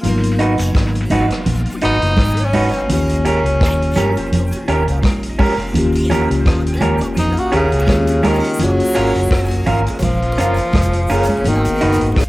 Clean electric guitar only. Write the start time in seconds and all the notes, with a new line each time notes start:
0.39 D#4 F#4 B4
1.11 D#4 F#4 B4
1.82 D#4 F#4 B4
2.53 D#4 F#4 B4
3.25 C#4 G4 A#4
3.96 C#4 G4 A#4
4.68 C#4 G4 A#4
5.39 C#4 G4 A#4
6.10 C#4 G4 A#4
6.81 C#4 G4 A#4
7.52 C#4 G4 A#4
8.23 C#4 G4 A#4
8.95 C#4 F4 A#4
9.66 C#4 F4 A#4
10.38 C#4 F4 A#4
11.10 C#4 F4 A#4
11.81 D#4 F#4 B4